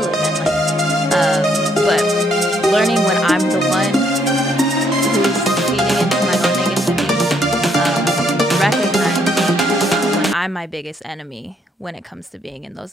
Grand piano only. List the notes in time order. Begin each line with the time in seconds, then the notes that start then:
Already playing: C5
0.46 D#5
1.11 C#5
1.76 G#4
2.63 G4
3.29 D#4
3.94 C#4
4.59 C#4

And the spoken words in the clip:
live in, like um, but learning when I'm the one who's feeding right. into my own negativity, right. Right. Um, recognizing um, when I'm my biggest enemy when it comes to being in those